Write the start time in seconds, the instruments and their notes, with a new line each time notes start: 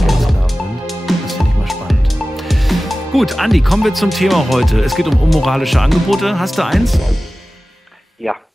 Already playing: wobble bass F1, string section F3 F4 G#4 A#4
0.09 open hi-hat, mid tom, low woodblock
0.20 wobble bass G#1, mid tom
0.29 string section F2 F3 G#4 C5, kick
0.49 closed hi-hat
0.60 low woodblock
0.89 closed hi-hat
1.10 snare
1.30 closed hi-hat
1.40 kick, low woodblock
1.70 closed hi-hat, low woodblock
1.90 string section D#2 D#3 G4 C5, kick
2.10 closed hi-hat
2.21 low woodblock
2.50 kick, closed hi-hat
2.71 snare
2.91 closed hi-hat, low woodblock
3.31 closed hi-hat
3.51 string section F2 F3 G#4, kick
3.71 closed hi-hat
3.82 low woodblock
4.12 closed hi-hat
4.32 snare
4.52 closed hi-hat
4.63 kick, low woodblock
4.92 closed hi-hat, low woodblock
5.12 string section C3 G3 E4, kick
5.32 closed hi-hat
5.43 low woodblock
5.73 kick, closed hi-hat
5.93 snare
6.13 closed hi-hat, low woodblock
6.53 closed hi-hat
6.73 wobble bass F1, string section F3 F4 G#4 C5, kick, snare
6.93 wobble bass F1, kick, crash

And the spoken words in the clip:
Geldsklaven sind, das fände ich mal spannend. Gut, Andi, kommen wir zum Thema heute. Es geht um unmoralische Angebote. Hast du eins? Ja,